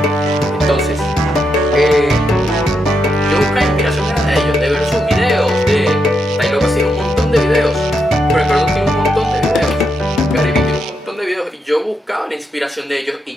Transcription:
Already playing: G2 D3 D4
0.04 D3 D4 D5, cowbell, high conga, long guiro, claves
0.23 G3, high conga
0.41 G3 G4 B4, cowbell, high conga, short guiro
0.60 D2 D3 F#3 D4 D5, short guiro
0.79 cowbell, high conga, long guiro, claves
0.98 G3 G4 B4, high conga
1.16 D2 E3, cowbell, high conga, short guiro
1.35 D3 D4 D5, cowbell, high conga, short guiro
1.54 D3 F#3 D4, cowbell, high conga, long guiro, claves
1.72 D3 D4 D5, high conga
1.91 cowbell, high conga, short guiro
2.10 A1 D3 A3 D4 D5, cowbell, high conga, low conga, short guiro, claves
2.29 F#2 F#3, cowbell, high conga, low conga, long guiro
2.48 E3 F#3 E4 F#4 A4, cowbell, high conga
2.66 G1 F#2 F#3, cowbell, high conga, short guiro, claves
2.85 G2 D3 G3 A3 D4 D5, short guiro
3.04 D3 D4 D5, cowbell, long guiro, claves
3.23 G3, high conga
3.41 G3 G4 B4, cowbell, high conga, short guiro
3.60 D2 D3 F#3 D4 D5, high conga, short guiro
3.79 cowbell, high conga, long guiro, claves
3.98 G3 G4 B4, high conga
4.16 D2 E3, cowbell, high conga, short guiro
4.36 D3 D4 D5, cowbell, high conga, short guiro
4.54 D5, cowbell, high conga, long guiro, claves
4.73 F#3 F#4 A4 D5, high conga
4.92 E5, cowbell, high conga, short guiro
5.11 F#2 D3 D4 D5 F#5, cowbell, high conga, low conga, short guiro, claves
5.29 F#3 F#4 A4 D5, cowbell, high conga, long guiro
5.48 F#3 F#4 A4 B4, cowbell, high conga
5.67 G2 A4, cowbell, high conga, short guiro, claves
5.86 D3 D4 D5, short guiro
6.05 D3 D4 B4 D5, cowbell, high conga, long guiro, claves
6.24 high conga
6.42 G3 G4 B4 C#5, cowbell, high conga, short guiro
6.60 D2 D3 D4 B4 D5, short guiro
6.80 cowbell, high conga, long guiro, claves
6.99 G3 G4 B4, high conga
7.17 D2, cowbell, high conga, short guiro
7.36 D3 D4 D5, cowbell, high conga, short guiro
7.55 D5, cowbell, long guiro, claves
7.74 F#3 F#4 A4, high conga
7.92 E5, cowbell, high conga, short guiro
8.11 D2 D3 D4 D5 F#5, cowbell, high conga, low conga, short guiro, claves
8.30 F#3 F#4 A4, cowbell, high conga, low conga, long guiro
8.48 F#3 F#4 A4, cowbell, high conga
8.67 G1 D5, cowbell, high conga, short guiro, claves
8.86 D3 D4 D5 A5, high conga, short guiro
9.05 D3 D4 D5 G5, cowbell, long guiro, claves
9.24 F#5, high conga
9.43 G3 G4 B4 E5, cowbell, high bongo, high conga, short guiro
9.55 high bongo
9.62 D2 D3 D4 D5, short guiro
9.68 high bongo
9.80 cowbell, high bongo, long guiro, claves
10.00 G3 G4 B4, high conga
10.18 D2, cowbell, low bongo, high conga, short guiro
10.31 low bongo
10.37 D3 D4 D5, cowbell, high conga, short guiro
10.43 low bongo
10.55 D2 D3 A3 D4 F#4 A4 D5, low bongo, low conga, long guiro, claves

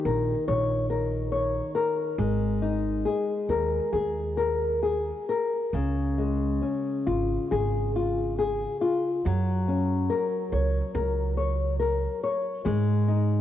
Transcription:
Already playing: D#3
0.05 A#1 A#4
0.48 A#1 C#5
0.90 A#4
1.32 C#5
1.75 A#4
2.18 G#1 G#3
2.62 D#4
3.05 G#4
3.49 D#2 A#4
3.93 D#2 G#4
4.37 A#4
4.83 G#4
5.29 A#4
5.73 C#2 C#3
6.18 G#3
6.62 C#4
7.07 G#1 F4
7.51 G#1 G#4
7.96 F4
8.39 G#4
8.81 F4
9.25 F#2 F#3
9.68 C#4
10.10 A#4
10.52 C#2 C#5
10.95 C#2 A#4
11.37 C#5
11.80 A#4
12.23 C#5
12.65 G#2 G#3
13.08 D#4

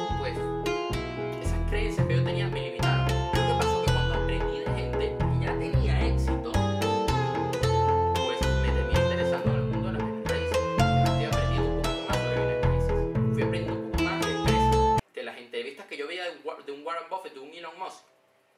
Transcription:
Already playing: G#4
0.09 E1 E3
0.36 E4 G#4 B4
0.63 E4 F4 G#4 B4
0.90 B1 B2 E4
1.17 E4 G#4 B4
1.45 E1 E3
1.72 E4 G#4 B4
1.98 F1 F3, darbuka dum
2.26 F4 A4 C5, darbuka tek
2.39 darbuka tek
2.52 F4 A4 C5, darbuka tek
2.79 C2 C3 F4, darbuka tek
3.06 F4 A4 C5, darbuka tek
3.33 D#2 F3 G#4, darbuka tek, darbuka dum
3.47 darbuka tek
3.60 F4 A4 C5, darbuka tek
3.74 darbuka tek
3.87 E1 E3 B4, darbuka dum
4.14 E4 G#4 B4, darbuka tek
4.26 darbuka tek
4.40 E4 G#4 B4, darbuka tek
4.66 B1 B2, darbuka tek
4.93 E4 G#4 B4, darbuka tek
5.20 E1 E3, darbuka tek, darbuka dum
5.34 darbuka tek
5.46 E4 G#4 B4, darbuka tek
5.61 darbuka tek
5.73 C2 C3, darbuka dum
6.00 A#3 C4 E4, darbuka tek
6.15 darbuka tek
6.27 A#3 C4 E4, darbuka tek
6.54 G2 G3 G#4, darbuka tek
6.80 A#3 C4 E4 A4, darbuka tek
7.08 E2 C3 G#4, darbuka tek, darbuka dum
7.22 darbuka tek
7.34 A#3 C4 E4, darbuka tek
7.49 B4, darbuka tek
7.61 F2 F3 A4, darbuka dum
7.75 darbuka tek
7.87 C4 F4 A4, darbuka tek
8.02 darbuka tek
8.14 C4 F4 A4 C5, darbuka tek
8.41 C2 C3 B4, darbuka tek
8.66 C4 F4 A4, darbuka tek
8.81 darbuka tek
8.92 F2 F3 C5, darbuka tek, darbuka dum
9.07 darbuka dum
9.20 C4 F4 A4, darbuka tek
9.34 darbuka tek
9.44 A1 A3, darbuka dum
9.71 E4 A4 C5, darbuka tek
9.86 darbuka tek
9.98 E4 A4 C5, darbuka tek
10.25 E2 E3 B4, darbuka tek
10.51 E4 A4 C5, darbuka tek
10.77 F1 A3 F5, darbuka tek, darbuka dum
10.92 darbuka tek
11.04 E4 A4 C5 E5, darbuka tek
11.31 E1 E3 D5, darbuka dum
11.57 E4 G#4 B4, darbuka tek
11.70 darbuka tek
11.84 E4 G#4 B4 E5, darbuka tek
12.09 B1 B2, darbuka tek
12.13 B4
12.36 E4 G#4 B4, darbuka tek
12.62 E1 E3, darbuka tek, darbuka dum
12.76 darbuka tek
12.88 E4 G#4 B4, darbuka tek
13.02 darbuka tek
13.15 A1 A3, darbuka dum
13.41 E4 A4 C5, darbuka tek
13.55 darbuka tek
13.66 E4 A4 C5, darbuka tek
13.93 E2 E3, darbuka tek
13.98 E4
14.20 E4 G#4 A4 C5, darbuka tek
14.44 C2 A3 A4, darbuka tek, darbuka dum
14.59 darbuka tek
14.71 E4 A4 C5, darbuka tek
14.84 darbuka tek

